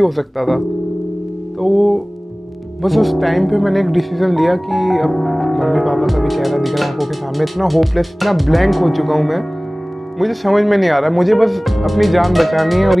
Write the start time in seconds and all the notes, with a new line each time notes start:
0.47 F3 D#4
0.54 G4 G#4
2.91 D#3 C#4
2.97 F4 F#4
4.36 A#5
4.70 G#5
4.90 F#5
5.02 D#3 C#4 F4
5.08 F#4
5.25 F5
5.40 D#4 F#4 F#5
5.61 F#4 A#4 D#5
5.75 F4 G#4
5.94 D#4 F#4
6.06 F3 D#4, kick, closed hi-hat
6.12 G4 G#4
6.30 closed hi-hat
6.45 closed hi-hat
6.66 closed hi-hat
6.77 closed hi-hat
6.82 cross-stick
7.00 closed hi-hat
7.13 closed hi-hat
7.34 closed hi-hat
7.47 closed hi-hat
7.70 closed hi-hat
7.83 kick, closed hi-hat
8.04 closed hi-hat
8.20 cross-stick, closed hi-hat
8.39 kick, closed hi-hat
8.50 D#3 C#4
8.55 F4, kick, closed hi-hat
8.60 F#4
8.73 closed hi-hat
11.32 A#4
11.66 F1 G3 G#3 D#4 C5, kick, closed hi-hat
11.88 closed hi-hat
12.03 closed hi-hat
12.23 G1, closed hi-hat
12.35 D#5, closed hi-hat
12.40 cross-stick
12.59 closed hi-hat
12.71 G1, closed hi-hat
12.83 B4
12.91 C5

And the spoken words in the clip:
हो सकता था। तो बस उस टाइम पे मैंने एक डिसीज़न लिया कि अब मम्मी पापा का भी चेहरा दिख रहा है आँखों के सामने। इतना होपलेस इतना ब्लैंक हो चुका हूँ मैं मुझे समझ में नहीं आ रहा मुझे बस अपनी जान बचानी है और